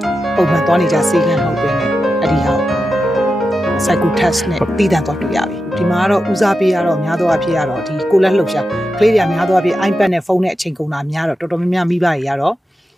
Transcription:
\new Staff \with { instrumentName = "Grand piano" } { \time 3/4 \key aes \major \tempo 4 = 124 << { f''8 des''16 ees''16 des''8 c''8 bes'16 des''16 c''8 | f''8 des''16 ees''16 des''16 bes'16 c''8 f''8 c''16 des''16 | ees''8 c''16 bes'16 c''16 aes'16 bes'16 ees''16 des''8 c''16 aes'16 | bes'2 r4 |
c''16 des''16 ees''8 f''8 ees''8 c''8. ees''16 | c''8 c''8 ees''8 bes'8 c''8 ees''16 c''16 | des''8 f''8 g''16 ees''16 f''16 ees''16 des''8 ees''16 f''16 | } \\ { des,4 <aes c' aes'>4 <aes c' aes'>4 | bes,,4 <aes des' aes'>4 <aes des' aes'>4 | c,4 <aes c' aes'>4 <des, aes c' f'>4 | ees,4 <g bes ees'>4 <g bes ees'>4 |
aes,4 <c' ees'>4 <aes c' ees'>4 | c,4 ees'4 <aes ees'>4 | bes,,4 <des' f'>4 <aes des' f'>4 | } >> }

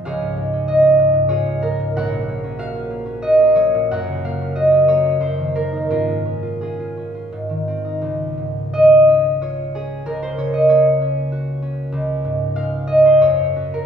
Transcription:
<<
  \new Staff \with { instrumentName = "Harp" } { \time 3/4 \key des \major \tempo 4 = 91 << { f''4 ees''4 des''8 bes'8 | ges''4 f''4 ees''8 des''8 | ges''8 f''8 ees''8 des''8 c''8 bes'8 | bes'4 aes'2~ |
aes'4 ees''4 des''8 aes'8 | bes'16 c''16 des''16 ees''16 des''2~ | des''4 f''8 ees''16 c''16 des''8. bes'16 | } \\ { <f' aes' des''>2 <f' aes'>4 | <bes' des''>2. | <bes' des''>2. | <des' f'>4 <des' f'>4 r4 |
r2. | r2. | r2. | } >> }
  \new Staff \with { instrumentName = "Harp" } { \time 3/4 \key des \major <des, f aes>16 aes,16 aes16 des'16 aes16 aes,16 aes16 aes,16 aes16 aes,16 aes16 aes,16 | bes,,16 bes,16 bes16 des'16 ges'16 des'16 bes16 des'16 ges'16 bes16 ges16 bes,16 | ges,16 des16 bes16 des'16 ges'16 des'16 bes16 des'16 ges,16 ees16 bes16 ees'16 | aes,16 aes16 des'16 f'8 f'16 des'16 f'16 aes,16 ees16 c'16 ees'16 |
des,8 aes,8 aes8 des'8 f'8 des'8 | des,8 des8 bes8 des'8 ges'8 des'8 | des,8 aes,8 aes8 des'8 ges,8 <des' ges'>8 | }
>>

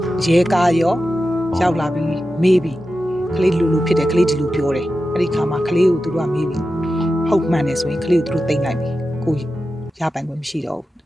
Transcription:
<<
  \new Staff \with { instrumentName = "Alto flute" } { \time 4/4 \key e \mixolydian \tempo 4 = 73 fis'8 gis'16 fis'16 e'4 d'4 r8 fis'8 | a'4. gis'2 fis'8 | e'4 b'4 cis''4 r4 | }
  \new Staff \with { instrumentName = "Harp" } { \clef bass \time 4/4 \key e \mixolydian <b,, a>8 a8 b8 a8 b,,8 gis8 a8 gis8 | e,8 g8 a8 g8 b,,8 a8 b8 a8 | e,8 gis8 a8 gis8 b,8 gis8 a8 gis8 | }
>>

